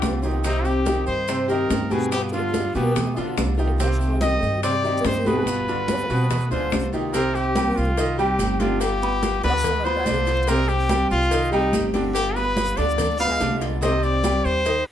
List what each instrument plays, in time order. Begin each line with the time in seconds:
Already playing: grand piano D3 D4 F4, trumpet G4
0.01 upright bass C2, nylon-string guitar G3 B3 F4, high bongo, low bongo, high conga, maracas
0.22 grand piano D#3 D#4 G4, nylon-string guitar B3 F4, high bongo, maracas
0.43 nylon-string guitar C3 D#3 A#3 C4 G4, grand piano C3 C4 C5, trumpet D#4, high bongo, high conga, maracas
0.65 trumpet G4, high conga, maracas
0.85 nylon-string guitar D#3 A#3 C4 G4, grand piano D#3 D#4 G4, high bongo, high conga, maracas
1.07 upright bass G2, trumpet C5, high conga, maracas
1.28 grand piano C3 C4 C5, muted nylon-string guitar stroke, high bongo, high conga, maracas
1.48 grand piano D#3 D#4 G4, nylon-string guitar D#3 A#3 C4 G4, trumpet A#4, high conga, maracas
1.69 upright bass G2, nylon-string guitar D#3 A#3 C4 G4, high bongo, low bongo, high conga, maracas
1.90 grand piano B2 B3 B4, nylon-string guitar D#3 A#3 C4 G4, trumpet G#4, high conga, maracas
2.11 nylon-string guitar G3 B3 F4, trumpet G4, high bongo, high conga, maracas
2.33 grand piano D3 D4 F4, trumpet F4, high bongo, high conga, maracas
2.53 nylon-string guitar G3 B3 F4, high bongo, high conga, maracas
2.75 upright bass B2, grand piano B2 B3 B4, trumpet G4, high conga, maracas
2.95 muted nylon-string guitar stroke, high bongo, high conga, low conga, maracas
3.16 upright bass D2, grand piano D3 D4 F4, nylon-string guitar B3 F4, high bongo, high conga, maracas
3.37 upright bass C2, nylon-string guitar G3 B3 F4, high bongo, low bongo, high conga, maracas
3.58 grand piano D#3 D#4 G4, nylon-string guitar B3 F4, high bongo, maracas
3.78 nylon-string guitar C3 D#3 A#3 C4 G4, grand piano C3 C4 C5, high bongo, high conga, maracas
4.00 high conga, maracas
4.21 nylon-string guitar D#3 A#3 C4 G4, grand piano D#3 D#4 G4, trumpet D#5, high bongo, high conga, maracas
4.42 upright bass G2, high conga, maracas
4.63 grand piano C3 C4 C5, trumpet D5, muted nylon-string guitar stroke, high bongo, high conga, maracas
4.83 grand piano D#3 D#4 G4, nylon-string guitar D#3 A#3 C4 G4, high conga, maracas
5.05 upright bass G2, trumpet C5, high bongo, low bongo, high conga, maracas
5.25 grand piano B2 B3 B4, nylon-string guitar D#3 A#3 C4 G4, trumpet B4, high conga, maracas
5.46 nylon-string guitar G3 B3 F4, high bongo, high conga, maracas
5.68 grand piano D3 D4 F4, high bongo, high conga, maracas
5.88 nylon-string guitar G3 B3 F4, high bongo, high conga, maracas
6.09 upright bass B2, grand piano B2 B3 B4, high conga, maracas
6.30 muted nylon-string guitar stroke, high bongo, high conga, low conga, maracas
6.51 upright bass D2, grand piano D3 D4 F4, nylon-string guitar B3 F4, trumpet C5, high bongo, high conga, maracas
6.72 upright bass C2, nylon-string guitar G3 B3 F4, high bongo, low bongo, high conga, maracas
6.92 grand piano D#3 D#4 G4, nylon-string guitar B3 F4, high bongo, high conga, maracas
7.13 nylon-string guitar C3 D#3 A#3 C4 G4, grand piano C3 C4 C5, trumpet A#4, cowbell, high conga, maracas
7.35 trumpet G4, high conga, maracas
7.55 nylon-string guitar D#3 A#3 C4 G4, grand piano G3 G4 G5, cowbell, high conga, maracas
7.76 upright bass C2, trumpet F4, high conga, maracas
7.97 grand piano D#3 D#4 D#5, muted nylon-string guitar stroke, cowbell, high conga, maracas
8.18 nylon-string guitar D#3 A#3 C4 G4, grand piano G3 G4 G5, trumpet G4, high conga, maracas
8.38 upright bass G1, nylon-string guitar D#3 A#3 C4 G4, cowbell, high conga, maracas
8.60 grand piano D3 D4 D5, nylon-string guitar D#3 A#3 C4 G4, trumpet F4, cowbell, high conga, maracas
8.80 nylon-string guitar G3 B3 F4, trumpet G4, cowbell, high conga, maracas
9.02 grand piano B3 B4 B5, high conga, maracas
9.22 nylon-string guitar G3 B3 F4, cowbell, high conga, maracas
9.43 upright bass D2, grand piano D3 D4 D5, trumpet B4, cowbell, high conga, maracas
9.64 muted nylon-string guitar stroke, cowbell, high conga, low conga, maracas
9.85 grand piano B3 B4 B5, nylon-string guitar B3 F4, trumpet C5, high conga, maracas
10.06 upright bass C2, grand piano D3 D4 D5, nylon-string guitar G3 B3 F4, cowbell, high conga, maracas
10.27 nylon-string guitar B3 F4, cowbell, maracas
10.47 nylon-string guitar C3 D#3 A#3 C4 G4, grand piano C3 C4 C5, trumpet A#4, cowbell, high conga, maracas
10.69 trumpet G4, high conga, maracas
10.89 nylon-string guitar D#3 A#3 C4 G4, grand piano G3 G4 G5, cowbell, high conga, maracas
11.11 upright bass C2, trumpet F4, high conga, maracas
11.31 grand piano D#3 D#4 D#5, muted nylon-string guitar stroke, cowbell, high conga, maracas
11.52 nylon-string guitar D#3 A#3 C4 G4, grand piano G3 G4 G5, trumpet D#4, high conga, maracas
11.73 upright bass G1, nylon-string guitar D#3 A#3 C4 G4, cowbell, high conga, maracas
11.93 grand piano D3 D4 D5, nylon-string guitar D#3 A#3 C4 G4, cowbell, high conga, maracas
12.14 nylon-string guitar G3 B3 F4, trumpet G4, cowbell, maracas
12.36 grand piano B3 B4 B5, trumpet B4, high conga, maracas
12.56 nylon-string guitar G3 B3 F4, cowbell, high conga, maracas
12.77 upright bass D2, grand piano D3 D4 D5, trumpet D5, cowbell, high conga, maracas
12.98 muted nylon-string guitar stroke, cowbell, high conga, low conga, maracas
13.19 grand piano B3 B4 B5, nylon-string guitar B3 F4, trumpet F5, high conga, maracas
13.40 upright bass C2, grand piano D3 D4 D5, nylon-string guitar G3 B3 F4, cowbell, high conga, maracas
13.61 nylon-string guitar B3 F4, cowbell, maracas
13.81 nylon-string guitar C3 D#3 A#3 C4 G4, grand piano C3 C4 C5, trumpet D#5, cowbell, high conga, maracas
14.03 trumpet D5, high conga, maracas
14.23 nylon-string guitar D#3 A#3 C4 G4, grand piano G3 G4 G5, cowbell, high conga, maracas
14.44 upright bass D#2, trumpet C5, high conga, maracas
14.65 grand piano D#3 D#4 D#5, muted nylon-string guitar stroke, cowbell, high conga, maracas